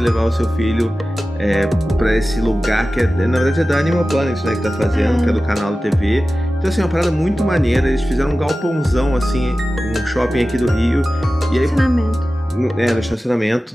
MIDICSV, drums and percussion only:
0, 0, Header, 1, 2, 480
1, 0, Start_track
1, 0, Tempo, 731707
1, 1245, Time_signature, 4, 2, 24, 8
1, 8619, End_track
2, 0, Start_track
2, 0, Title_t, "Drums"
2, 45, Note_on_c, 9, 42, 72
2, 46, Note_on_c, 9, 36, 89
2, 110, Note_off_c, 9, 42, 0
2, 112, Note_off_c, 9, 36, 0
2, 285, Note_on_c, 9, 42, 77
2, 351, Note_off_c, 9, 42, 0
2, 526, Note_on_c, 9, 42, 69
2, 591, Note_off_c, 9, 42, 0
2, 656, Note_on_c, 9, 37, 100
2, 722, Note_off_c, 9, 37, 0
2, 765, Note_on_c, 9, 42, 77
2, 775, Note_on_c, 9, 38, 114
2, 831, Note_off_c, 9, 42, 0
2, 841, Note_off_c, 9, 38, 0
2, 1005, Note_on_c, 9, 42, 41
2, 1066, Note_off_c, 9, 42, 0
2, 1066, Note_on_c, 9, 42, 50
2, 1125, Note_off_c, 9, 42, 0
2, 1125, Note_on_c, 9, 42, 60
2, 1126, Note_on_c, 9, 36, 100
2, 1186, Note_off_c, 9, 42, 0
2, 1186, Note_on_c, 9, 42, 67
2, 1192, Note_off_c, 9, 36, 0
2, 1245, Note_off_c, 9, 42, 0
2, 1245, Note_on_c, 9, 36, 114
2, 1245, Note_on_c, 9, 42, 73
2, 1310, Note_off_c, 9, 42, 0
2, 1311, Note_off_c, 9, 36, 0
2, 1484, Note_on_c, 9, 42, 64
2, 1550, Note_off_c, 9, 42, 0
2, 1610, Note_on_c, 9, 37, 65
2, 1676, Note_off_c, 9, 37, 0
2, 1725, Note_on_c, 9, 42, 70
2, 1731, Note_on_c, 9, 38, 112
2, 1791, Note_off_c, 9, 42, 0
2, 1797, Note_off_c, 9, 38, 0
2, 1964, Note_on_c, 9, 42, 68
2, 1965, Note_on_c, 9, 36, 95
2, 2029, Note_off_c, 9, 42, 0
2, 2031, Note_off_c, 9, 36, 0
2, 2202, Note_on_c, 9, 42, 77
2, 2267, Note_off_c, 9, 42, 0
2, 2443, Note_on_c, 9, 42, 68
2, 2509, Note_off_c, 9, 42, 0
2, 2573, Note_on_c, 9, 37, 98
2, 2638, Note_off_c, 9, 37, 0
2, 2683, Note_on_c, 9, 42, 79
2, 2692, Note_on_c, 9, 38, 121
2, 2748, Note_off_c, 9, 42, 0
2, 2758, Note_off_c, 9, 38, 0
2, 2924, Note_on_c, 9, 42, 42
2, 2984, Note_off_c, 9, 42, 0
2, 2984, Note_on_c, 9, 42, 49
2, 3044, Note_off_c, 9, 42, 0
2, 3044, Note_on_c, 9, 42, 60
2, 3104, Note_off_c, 9, 42, 0
2, 3104, Note_on_c, 9, 42, 68
2, 3162, Note_off_c, 9, 42, 0
2, 3162, Note_on_c, 9, 42, 69
2, 3165, Note_on_c, 9, 36, 120
2, 3228, Note_off_c, 9, 42, 0
2, 3230, Note_off_c, 9, 36, 0
2, 3404, Note_on_c, 9, 42, 66
2, 3469, Note_off_c, 9, 42, 0
2, 3531, Note_on_c, 9, 37, 65
2, 3596, Note_off_c, 9, 37, 0
2, 3645, Note_on_c, 9, 42, 71
2, 3651, Note_on_c, 9, 38, 122
2, 3711, Note_off_c, 9, 42, 0
2, 3717, Note_off_c, 9, 38, 0
2, 3883, Note_on_c, 9, 42, 65
2, 3886, Note_on_c, 9, 36, 89
2, 3949, Note_off_c, 9, 42, 0
2, 3951, Note_off_c, 9, 36, 0
2, 4123, Note_on_c, 9, 42, 73
2, 4188, Note_off_c, 9, 42, 0
2, 4364, Note_on_c, 9, 42, 66
2, 4430, Note_off_c, 9, 42, 0
2, 4604, Note_on_c, 9, 42, 75
2, 4613, Note_on_c, 9, 38, 112
2, 4669, Note_off_c, 9, 42, 0
2, 4679, Note_off_c, 9, 38, 0
2, 4845, Note_on_c, 9, 42, 66
2, 4911, Note_off_c, 9, 42, 0
2, 4966, Note_on_c, 9, 36, 98
2, 5032, Note_off_c, 9, 36, 0
2, 5083, Note_on_c, 9, 42, 68
2, 5085, Note_on_c, 9, 36, 117
2, 5149, Note_off_c, 9, 42, 0
2, 5151, Note_off_c, 9, 36, 0
2, 5324, Note_on_c, 9, 42, 67
2, 5389, Note_off_c, 9, 42, 0
2, 5450, Note_on_c, 9, 37, 67
2, 5516, Note_off_c, 9, 37, 0
2, 5564, Note_on_c, 9, 42, 69
2, 5570, Note_on_c, 9, 38, 120
2, 5630, Note_off_c, 9, 42, 0
2, 5636, Note_off_c, 9, 38, 0
2, 5803, Note_on_c, 9, 42, 66
2, 5806, Note_on_c, 9, 36, 88
2, 5869, Note_off_c, 9, 42, 0
2, 5871, Note_off_c, 9, 36, 0
2, 6043, Note_on_c, 9, 42, 73
2, 6109, Note_off_c, 9, 42, 0
2, 6284, Note_on_c, 9, 42, 64
2, 6350, Note_off_c, 9, 42, 0
2, 6413, Note_on_c, 9, 37, 94
2, 6479, Note_off_c, 9, 37, 0
2, 6522, Note_on_c, 9, 42, 77
2, 6532, Note_on_c, 9, 38, 122
2, 6588, Note_off_c, 9, 42, 0
2, 6597, Note_off_c, 9, 38, 0
2, 6764, Note_on_c, 9, 42, 41
2, 6824, Note_off_c, 9, 42, 0
2, 6824, Note_on_c, 9, 42, 50
2, 6883, Note_off_c, 9, 42, 0
2, 6883, Note_on_c, 9, 42, 60
2, 6943, Note_off_c, 9, 42, 0
2, 6943, Note_on_c, 9, 42, 69
2, 7002, Note_off_c, 9, 42, 0
2, 7002, Note_on_c, 9, 42, 70
2, 7004, Note_on_c, 9, 36, 116
2, 7067, Note_off_c, 9, 42, 0
2, 7070, Note_off_c, 9, 36, 0
2, 7243, Note_on_c, 9, 42, 66
2, 7308, Note_off_c, 9, 42, 0
2, 7366, Note_on_c, 9, 36, 96
2, 7369, Note_on_c, 9, 37, 60
2, 7432, Note_off_c, 9, 36, 0
2, 7434, Note_off_c, 9, 37, 0
2, 7484, Note_on_c, 9, 42, 68
2, 7490, Note_on_c, 9, 38, 116
2, 7550, Note_off_c, 9, 42, 0
2, 7556, Note_off_c, 9, 38, 0
2, 7723, Note_on_c, 9, 42, 71
2, 7725, Note_on_c, 9, 36, 92
2, 7788, Note_off_c, 9, 42, 0
2, 7791, Note_off_c, 9, 36, 0
2, 7962, Note_on_c, 9, 42, 72
2, 8027, Note_off_c, 9, 42, 0
2, 8201, Note_on_c, 9, 42, 64
2, 8267, Note_off_c, 9, 42, 0
2, 8332, Note_on_c, 9, 37, 96
2, 8397, Note_off_c, 9, 37, 0
2, 8442, Note_on_c, 9, 42, 76
2, 8451, Note_on_c, 9, 38, 122
2, 8507, Note_off_c, 9, 42, 0
2, 8517, Note_off_c, 9, 38, 0
2, 8619, End_track
0, 0, End_of_file